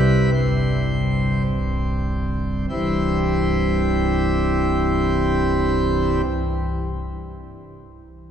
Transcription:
pipe organ
Already playing: C2 C3 G3 E4 B4
0.34 G1 G2 C5
1.46 C1 C2
2.69 C1 C2 G2 E3 G3 C4 E4

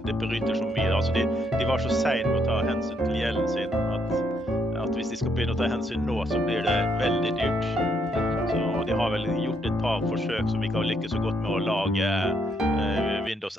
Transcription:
grand piano
0.04 A1
0.41 A3 A#3 C#4 G4 C#5
0.77 E1 E2 C#5 E5
1.14 A3 A#3 C#4 G4 C#5
1.52 E1 C#5 E5
1.88 A3 A#3 C#4 G4 C#5
2.24 E1 G4 C#5
2.62 A3 A#3 C#4 G4 D5
2.99 D2 F4 C5
3.35 F3 C4 D4 E4 C5
3.72 A1 C5 E5
4.09 F3 C4 D4 E4 C5
4.47 A1 G4 C#5
4.84 A3 A#3 C#4 G4
5.21 E1
5.58 A3 A#3 C#4 G4
5.94 D2
6.30 E3 F3 C4 D4 F4 D5
6.67 A1 A4 F5
7.03 E3 F3 C4 D4 F4 D5
7.40 A1 A4 E5
7.76 E3 F3 C4 D4 A4 F5
8.13 A1 A2 A4 E5
8.37 F4 D5
8.49 E3 F3 A4 E5
8.53 C4 D4
8.74 F4 D5
8.88 A1 E4 C5
9.27 E3 F3 C4 D4
9.64 A1
10.01 E3 F3 C4 D4
10.38 A1 A2
10.75 E3 F3 C4 D4
11.11 A1
11.48 E3 F3 C4 D4
11.85 G2
12.22 G3 A#3 F4 G4 E5
12.60 D2 D3 A#4 G5
12.96 G3 A#3 F4 G4 E5

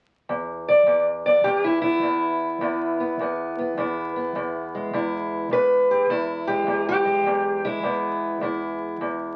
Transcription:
steel-string acoustic guitar
0.29 E2
0.69 D5
0.86 E2
1.26 B3 D5
1.44 E2 G4
1.64 E4
1.82 B3 E4
2.02 E2
2.61 E2 B3
3.00 B3
3.20 E2 B3
3.59 B3
3.78 E2 E4
4.16 B3
4.36 E2
4.75 G#3
4.93 E2 E4
5.51 E2 B4
5.91 G4
6.10 E2 E4
6.47 G#3 G4
6.67 E2
6.89 G4
7.05 G#3
7.26 E2
7.65 G#3 E4
7.83 E2 B3
8.41 E2 E4
9.01 E2

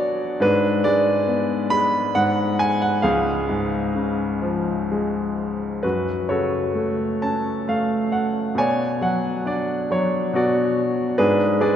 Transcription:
grand piano
Already playing: B2 F#3 B3 D4 F#4 C#5 D5 F#5
0.40 G#2 D4 B4
0.84 G#3 D5
1.27 B3
1.70 G#3 B5
2.15 G#2 F#5
2.59 G#5
2.82 F#5
3.02 C#2 G#4 F5
3.49 G#2
3.95 C#3
4.42 F3
4.92 G#3
5.83 F#2 F#4 B4
6.29 C#3 F#4 A4 C#5
6.75 A3
7.22 C#4 A5
7.68 A3 F5
8.12 F#5
8.55 B2 C#5 D5 G#5
9.01 F#3 F#5
9.45 D4 D5
9.90 F#3 C#5
10.33 B2 F#4 D5
11.18 G#2 D4 G#4 B4
11.61 G#3 G#4 B4 D5

